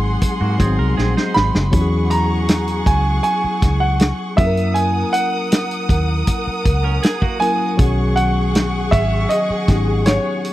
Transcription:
0.00 0.16 G#1 medium
0.00 0.55 F#3 medium
0.00 0.55 G#3 medium
0.00 0.59 C4 medium
0.00 0.56 D#4 medium
0.00 0.56 G#4 medium
0.00 1.69 G#4 medium
0.00 1.69 F#5 medium
0.00 1.69 C6 medium
0.21 kick medium
0.21 closed hi-hat medium
0.41 0.57 G#2 medium
0.41 0.59 A#3 medium
0.41 0.59 F#4 medium
0.58 0.76 G#1 medium
0.58 1.70 F#3 medium
0.58 1.73 G#3 medium
0.58 0.66 B3 soft
0.58 0.78 C4 medium
0.58 1.73 D#4 medium
0.58 0.78 G#4 medium
0.58 1.73 G#4 medium
0.58 kick medium
0.58 closed hi-hat medium
0.66 1.76 C4 medium
0.79 0.95 C2 medium
0.79 0.97 A#4 medium
0.97 1.14 A#1 medium
0.97 1.16 C4 medium
0.97 1.15 G#4 medium
0.97 snare medium
1.17 1.71 D#4 medium
1.17 1.71 C5 medium
1.17 snare medium
1.34 1.52 G#1 medium
1.34 2.13 B5 loud
1.34 snare medium
1.55 1.71 F#1 medium
1.55 snare medium
1.71 2.83 E2 medium
1.71 4.33 F#3 medium
1.71 4.34 B3 medium
1.71 4.34 C#4 medium
1.71 4.34 E4 medium
1.71 1.80 F#4 medium
1.71 4.34 G#4 medium
1.71 4.34 F#5 medium
1.71 4.34 C#6 medium
1.71 kick loud
1.71 closed hi-hat medium
1.81 4.38 G#4 medium
2.10 2.89 A#5 loud
2.10 closed hi-hat medium
2.49 snare loud
2.49 closed hi-hat medium
2.68 closed hi-hat medium
2.86 3.19 C#2 medium
2.86 3.22 G#5 loud
2.86 kick loud
2.86 closed hi-hat medium
3.23 3.82 G#5 loud
3.23 closed hi-hat medium
3.44 muted fingered electric bass stroke soft
3.62 4.11 C#2 medium
3.62 kick medium
3.62 snare soft
3.62 closed hi-hat medium
3.80 4.39 F#5 loud
4.00 snare loud
4.00 closed hi-hat medium
4.36 5.03 F#2 medium
4.36 7.36 F#3 medium
4.36 7.36 A#3 medium
4.36 7.37 C#4 medium
4.36 7.37 E4 medium
4.36 4.45 G#4 medium
4.36 7.75 A#4 medium
4.36 4.76 E5 medium
4.36 7.75 F#5 medium
4.36 7.75 D#6 medium
4.36 kick loud
4.36 closed hi-hat medium
4.46 7.41 A#4 medium
4.57 closed hi-hat medium
4.74 5.10 G#5 loud
4.74 closed hi-hat medium
5.13 7.47 F#5 loud
5.13 closed hi-hat medium
5.52 snare loud
5.52 closed hi-hat loud
5.71 closed hi-hat medium
5.89 6.22 D#2 medium
5.89 kick loud
5.89 closed hi-hat medium
6.27 kick medium
6.27 closed hi-hat medium
6.47 muted fingered electric bass stroke soft
6.65 6.98 C#2 medium
6.65 kick medium
6.65 closed hi-hat medium
6.84 7.02 C#4 medium
6.84 7.02 A#4 medium
7.03 7.21 G#4 medium
7.03 snare loud
7.03 closed hi-hat medium
7.22 7.76 A#3 medium
7.22 7.76 F#4 medium
7.22 kick medium
7.40 7.76 F#3 soft
7.40 7.79 A#3 soft
7.40 7.78 C#4 soft
7.40 7.79 E4 soft
7.40 7.79 A#4 medium
7.40 8.18 G#5 loud
7.40 closed hi-hat medium
7.77 8.89 B1 loud
7.77 9.65 D#3 medium
7.77 9.64 F#3 medium
7.77 9.64 B3 medium
7.77 9.65 C#4 medium
7.77 10.53 G#4 medium
7.77 9.65 G#4 medium
7.77 10.53 F#5 medium
7.77 10.53 C#6 medium
7.77 kick loud
7.77 closed hi-hat medium
8.16 8.94 F#5 loud
8.16 closed hi-hat medium
8.55 snare loud
8.55 closed hi-hat medium
8.91 9.25 G#1 medium
8.91 9.31 E5 medium
8.91 kick loud
8.91 closed hi-hat medium
9.29 10.02 D#5 loud
9.29 closed hi-hat medium
9.50 muted fingered electric bass stroke soft
9.68 10.17 G#1 medium
9.68 10.53 F#3 soft
9.68 10.53 B3 soft
9.68 10.53 C#4 soft
9.68 10.53 D#4 soft
9.68 9.75 G4 soft
9.68 kick medium
9.68 snare soft
9.68 closed hi-hat medium
9.76 10.53 G#4 medium
10.06 10.53 C#5 medium
10.06 snare loud
10.06 closed hi-hat medium
10.45 closed hi-hat medium

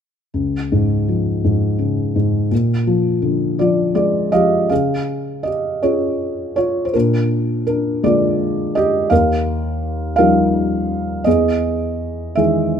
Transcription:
0.34 2.47 C#2 soft
0.72 1.43 G#2 soft
1.08 2.47 F3 soft
1.44 2.14 G#2 soft
1.79 2.48 C#3 soft
2.15 2.50 G#2 soft
2.51 4.67 A#2 soft
2.87 3.58 F3 soft
3.22 4.66 D3 soft
3.59 4.32 F3 soft
3.59 4.30 F4 soft
3.59 3.93 D5 soft
3.95 4.68 G#3 soft
3.95 4.30 D5 medium
4.32 4.69 F3 soft
4.32 4.68 G4 soft
4.32 4.71 D#5 medium
4.32 4.68 F5 soft
4.69 6.90 C#3 soft
4.69 5.42 G#4 soft
4.69 5.47 F5 soft
5.43 5.80 G4 soft
5.43 5.79 D#5 soft
5.83 6.91 C#4 soft
5.83 6.56 F4 soft
5.83 6.91 G#4 soft
5.83 6.55 C#5 soft
6.56 6.86 F4 soft
6.56 6.88 C#5 medium
6.85 6.93 C5 soft
6.94 9.07 A#2 soft
6.94 7.64 D4 soft
6.94 7.63 A#4 soft
7.67 8.02 D4 soft
7.67 8.01 A#4 medium
8.03 9.08 D3 soft
8.03 9.07 G#3 soft
8.03 9.08 A#3 soft
8.03 8.73 F4 soft
8.03 8.78 D5 medium
8.75 9.09 G4 medium
8.75 9.12 D#5 medium
9.10 11.22 D#2 soft
9.10 10.15 A#4 medium
9.10 10.15 F5 medium
10.16 11.23 F3 soft
10.16 11.23 G3 soft
10.16 11.24 D#4 soft
10.16 11.22 A#4 medium
10.16 11.21 F5 medium
11.24 12.79 E2 soft
11.24 12.33 G#4 soft
11.24 12.39 D#5 medium
12.35 12.79 D#3 soft
12.35 12.79 E3 soft
12.35 12.79 G#3 soft
12.35 12.79 G#4 soft
12.35 12.79 E5 medium

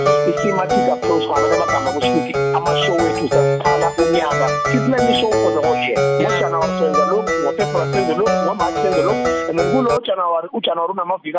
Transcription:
0.06 0.69 D3 medium
0.06 0.26 D5 medium
0.37 0.58 E5 medium
0.70 0.90 B2 medium
0.70 1.34 F#5 medium
1.03 1.23 A2 medium
1.36 1.56 A2 medium
1.36 1.52 E5 medium
1.52 1.68 D5 medium
1.68 1.89 A2 medium
1.68 1.85 E5 medium
1.86 2.01 F#5 medium
2.02 2.22 B2 loud
2.02 2.65 G#5 medium
2.34 2.54 C#3 medium
2.66 2.86 D3 loud
2.66 2.82 F#5 medium
2.82 2.98 E5 medium
2.99 3.19 A2 medium
2.99 3.15 F#5 medium
3.15 3.31 G#5 medium
3.31 3.52 C#3 medium
3.31 3.52 A5 medium
3.65 3.85 D3 medium
3.65 3.81 B5 medium
3.81 3.97 A5 medium
3.98 4.19 E3 loud
3.98 4.14 G#5 medium
4.14 4.30 F#5 medium
4.31 4.51 D3 medium
4.31 4.47 E5 medium
4.47 4.63 D5 medium
4.65 4.85 C#3 medium
4.65 4.85 E5 medium
4.98 5.18 B2 medium
4.98 5.13 F#5 medium
5.15 5.30 G#5 medium
5.32 5.52 A2 medium
5.32 5.95 A5 medium
5.63 5.84 B2 medium
5.96 6.60 C#3 medium
5.96 6.17 F#5 medium
6.29 6.50 E5 medium
6.62 7.26 F#3 medium
6.62 6.82 C#5 medium
6.94 7.15 D5 medium
7.27 7.48 E3 medium
7.27 7.48 E5 medium
7.60 7.76 D3 medium
7.60 7.80 F#5 medium
7.77 7.93 C#3 medium
7.93 8.14 B2 medium
7.93 8.13 G#5 medium
8.26 8.46 F#3 medium
8.26 8.46 D5 medium
8.60 8.75 E3 soft
8.60 8.80 F#5 medium
8.76 8.91 D3 medium
8.92 9.07 C#3 medium
8.92 9.12 G#5 medium
9.09 9.24 B2 medium
9.25 9.45 E3 medium
9.25 9.45 E5 medium
9.58 9.78 C#3 medium
9.58 9.78 F#5 medium
9.89 9.97 D3 medium
9.89 9.97 G#5 medium

